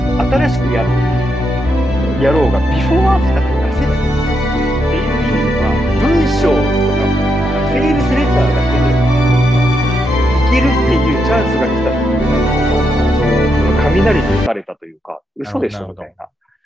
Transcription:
Already playing: double bass section B1, sub bass B1, trombone section B2 D4, analog synth pad B3 D4 B4 D5, french horn section D4 F#4, violin section F#5, impact
0.08 analog synth bass B3, viola section D4 F#4, violin section D5
0.34 analog synth bass B2, viola section B3 D4, violin section B4 F#5
0.60 analog synth bass B3, viola section D4 F#4, cello section B4, violin section D5
0.87 analog synth bass B2, viola section B3 D4, cello section G4, violin section B4 F#5
1.13 analog synth bass B2, viola section D4 F#4, cello section F#4, violin section D5
1.39 analog synth bass B2, viola section B3 D4, violin section B4 F#5
1.65 sub bass C2, analog synth bass C2, double bass section C2, trombone section C3, analog synth pad A3 C4 E5, french horn section C4 E4, viola section C4 E4, cello section E4, violin section B4 C5 E5
1.91 analog synth bass C2, viola section B3 C4, violin section A4 C5
2.18 analog synth bass C3, cello section C4, viola section C4 E4, violin section B4 C5 A5
2.44 analog synth bass C2, viola section B3 C4, violin section A4 C5
2.70 analog synth bass C3, viola section C4 E4, cello section E4, violin section B4 C5
2.97 analog synth bass C2, viola section B3 C4, cello section F#4, violin section A4 C5
3.23 analog synth bass C2, viola section C4 E4, cello section G4, violin section B4 C5
3.49 analog synth bass C2, viola section B3 C4, violin section A4 C5, cello section A4
3.74 sub bass D1, analog synth bass D2, double bass section D2, trombone section D3 A3, viola section A3 D4, french horn section B3 D4, analog synth pad D4 D5, violin section B4 D5 F#5
4.01 analog synth bass D2, viola section B3 F#4, violin section A4 B4
4.28 analog synth bass D3, viola section A3 D4, violin section B4 D5, cello section B4
4.55 analog synth bass D2, viola section B3 F#4, violin section A4 B4
4.81 analog synth bass D3, viola section A3 D4, cello section A4, violin section B4 D5
5.08 analog synth bass D2, viola section B3 F#4, violin section A4 B4, cello section B4
5.34 analog synth bass D2, viola section A3 D4, violin section B4 D5
5.60 analog synth bass D2, viola section B3 F#4, violin section A4 B4
5.87 double bass section G1, sub bass G1, analog synth bass G2, trombone section G3, viola section G3 D4, analog synth pad B3 G4, violin section G4 D5, cello section G4
6.13 analog synth bass G2, viola section B3 G4, violin section B4 G5
6.39 viola section G3 D4, analog synth bass G3, cello section D4, violin section G4 D5 G5
6.65 analog synth bass G2, viola section B3 G4, violin section B4 G5
6.92 analog synth bass G3, viola section G3 D4, cello section E4, violin section G4 D5
7.19 analog synth bass G2, viola section B3 G4, violin section B4 G5
7.45 analog synth bass G2, viola section G3 D4, violin section G4 D5
7.71 analog synth bass G2, viola section B3 G4, violin section B4 G5
7.97 sub bass B1, double bass section B1, analog synth bass B2, trombone section B2 B3, viola section F#3 D4, french horn section B3 D4, cello section D4, violin section F#4 D5 F#5
8.24 analog synth bass B2, viola section B3 F#4, cello section F#4, violin section B4 F#5
8.50 viola section F#3 D4, analog synth bass B3, cello section E4, violin section F#4 D5
8.76 analog synth bass B2, viola section B3 F#4, violin section B4 F#5
9.02 viola section F#3 D4, analog synth bass B3, cello section D4, violin section F#4 D5 D6
9.29 analog synth bass B2, viola section B3 F#4, violin section B4 F#5
9.55 analog synth bass B2, viola section F#3 D4, violin section F#4 D5, cello section F#4
9.82 analog synth bass B2, viola section B3 F#4, cello section G4, violin section B4 F#5
10.08 analog synth bass C2, double bass section C2, sub bass C2, trombone section C3 A3, analog synth pad C3 A3 E5, viola section C4 E4, french horn section E4, cello section A4, violin section B4 C5 C6
10.34 analog synth bass C2, viola section B3 C4, violin section A4 C5
10.61 analog synth bass C3, viola section C4 E4, cello section G4, violin section B4 C5
10.87 analog synth bass C2, viola section B3 C4, violin section A4 C5, cello section A4
11.13 analog synth bass C3, viola section C4 E4, violin section B4 C5 A5
11.40 analog synth bass C2, viola section B3 C4, violin section A4 C5
11.66 analog synth bass C2, viola section C4 E4, cello section E4, violin section B4 C5
11.93 analog synth bass C2, viola section B3 C4, violin section A4 C5
12.19 sub bass D1, analog synth bass D2, double bass section D2, trombone section D3, viola section A3 D4, french horn section B3 D4, analog synth pad D4 B4 D5, cello section F#4, violin section B4 D5 F#5, riser
12.45 analog synth bass D2, viola section B3 F#4, cello section G4, violin section A4 B4
12.71 analog synth bass D3, viola section A3 D4, cello section A4, violin section B4 D5
12.98 analog synth bass D2, viola section B3 F#4, violin section A4 B4
13.24 analog synth bass D3, viola section A3 D4, cello section B4, violin section B4 D5
13.50 analog synth bass D2, viola section B3 F#4, violin section A4 B4, cello section A4
13.76 analog synth bass D2, viola section A3 D4, cello section F#4, violin section B4 D5 A5
14.03 analog synth bass D2, viola section B3 F#4, violin section A4 B4
14.29 sub bass G1, double bass section G1, analog synth bass G2, analog synth pad G3, viola section G3 D4, trombone section G3, cello section G4, violin section B4 D5 G5

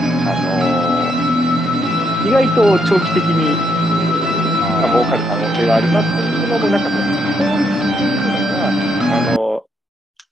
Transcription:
Already playing: lead electric guitar G#5
0.03 overdriven electric guitar E2 B2
0.11 overdriven electric guitar E2 B2
0.18 overdriven electric guitar E2 B2
0.23 overdriven electric guitar E2, lead electric guitar G#5
0.27 overdriven electric guitar B2
0.33 overdriven electric guitar E2 B2
0.42 overdriven electric guitar E2 B2
0.49 overdriven electric guitar E2 B2
0.57 overdriven electric guitar E2 B2
0.61 lead electric guitar E5
0.65 overdriven electric guitar E2 B2
0.73 overdriven electric guitar E2 B2
0.80 overdriven electric guitar E2 B2
0.88 overdriven electric guitar E2 B2
0.97 overdriven electric guitar E2 B2
1.01 overdriven electric guitar E2, lead electric guitar E5
1.05 overdriven electric guitar B2
1.11 overdriven electric guitar E2 B2
1.19 overdriven electric guitar E2 B2
1.27 overdriven electric guitar E2 B2
1.34 overdriven electric guitar E2 B2
1.42 overdriven electric guitar E2 B2
1.50 overdriven electric guitar E2 B2
1.57 overdriven electric guitar E2 B2
1.66 overdriven electric guitar E2 B2
1.73 overdriven electric guitar E2 B2
1.82 overdriven electric guitar A2 E3, lead electric guitar E5
1.89 overdriven electric guitar A2 E3
1.97 overdriven electric guitar A2 E3
2.04 overdriven electric guitar A2 E3
2.12 overdriven electric guitar A2 E3
2.20 overdriven electric guitar A2 E3
2.29 overdriven electric guitar A2 E3
2.36 overdriven electric guitar A2 E3
2.43 overdriven electric guitar A2 E3
2.51 overdriven electric guitar A2 E3
2.59 overdriven electric guitar A2 E3, lead electric guitar F5
2.67 overdriven electric guitar A2 E3
2.74 overdriven electric guitar A2 E3
2.81 overdriven electric guitar A2 E3
2.89 overdriven electric guitar A2 E3
2.98 overdriven electric guitar A2 E3
3.02 overdriven electric guitar A2 E3, lead electric guitar E5
3.13 overdriven electric guitar A2 E3
3.20 overdriven electric guitar A2 E3
3.29 overdriven electric guitar A2 E3
3.36 overdriven electric guitar A2 E3
3.42 overdriven electric guitar A2 E3, lead electric guitar E5
3.52 overdriven electric guitar A2 E3
3.60 overdriven electric guitar A2 E3
3.67 overdriven electric guitar A2 E3
3.74 overdriven electric guitar A2 E3
3.83 overdriven electric guitar A2 E3
3.90 overdriven electric guitar A2 E3
3.98 overdriven electric guitar A2 E3
4.06 overdriven electric guitar A2 E3
4.13 overdriven electric guitar A2 E3
4.22 overdriven electric guitar A2 E3, lead electric guitar E5
4.30 overdriven electric guitar A2 E3
4.37 overdriven electric guitar A2 E3
4.45 overdriven electric guitar A2 E3
4.52 overdriven electric guitar A2 E3
4.61 overdriven electric guitar A2 E3
4.69 overdriven electric guitar A2 E3
4.76 overdriven electric guitar A2 E3
4.84 overdriven electric guitar A2 E3
4.92 overdriven electric guitar A2 E3
5.00 overdriven electric guitar A2 E3, lead electric guitar A5
5.08 overdriven electric guitar A2 E3
5.14 overdriven electric guitar A2 E3
5.24 overdriven electric guitar A2 E3
5.30 overdriven electric guitar A2 E3
5.38 overdriven electric guitar A2 E3
5.43 overdriven electric guitar A2 E3, lead electric guitar G5
5.53 overdriven electric guitar A2 E3
5.61 overdriven electric guitar A2 E3
5.68 overdriven electric guitar A2 E3
5.76 overdriven electric guitar A2 E3
5.83 overdriven electric guitar A2 E3, lead electric guitar G5
5.91 overdriven electric guitar A2 E3
6.00 overdriven electric guitar A2 E3
6.08 overdriven electric guitar A2 E3
6.16 overdriven electric guitar A2 E3
6.23 overdriven electric guitar A2 E3
6.30 overdriven electric guitar A2 E3
6.38 overdriven electric guitar A2 E3
6.46 overdriven electric guitar A2 E3
6.55 overdriven electric guitar A2 E3
6.60 overdriven electric guitar C2 G2, lead electric guitar G5
6.68 overdriven electric guitar C2 G2
6.75 overdriven electric guitar C2 G2
6.83 overdriven electric guitar C2 G2
6.91 overdriven electric guitar C2 G2
6.99 overdriven electric guitar C2 G2
7.07 overdriven electric guitar C2 G2
7.15 overdriven electric guitar C2 G2
7.22 overdriven electric guitar C2 G2
7.31 overdriven electric guitar C2 G2
7.38 overdriven electric guitar C2 G2, lead electric guitar A5
7.46 overdriven electric guitar C2 G2
7.53 overdriven electric guitar C2 G2
7.61 overdriven electric guitar C2 G2
7.69 overdriven electric guitar C2 G2
7.77 overdriven electric guitar C2 G2
7.82 overdriven electric guitar C2 G2, lead electric guitar G5
7.92 overdriven electric guitar C2 G2
7.99 overdriven electric guitar C2 G2
8.08 overdriven electric guitar C2 G2
8.16 overdriven electric guitar C2 G2, lead electric guitar G5
8.23 overdriven electric guitar C2 G2
8.31 overdriven electric guitar C2 G2
8.38 overdriven electric guitar C2 G2
8.47 overdriven electric guitar C2 G2
8.55 overdriven electric guitar C2 G2
8.63 overdriven electric guitar C2 G2
8.70 overdriven electric guitar C2 G2
8.78 overdriven electric guitar C2 G2
8.85 overdriven electric guitar C2 G2
8.93 overdriven electric guitar C2 G2
9.00 overdriven electric guitar E2 B2, lead electric guitar G#5
9.09 overdriven electric guitar E2 B2
9.16 overdriven electric guitar E2 B2
9.23 overdriven electric guitar E2 B2
9.32 overdriven electric guitar E2 B2

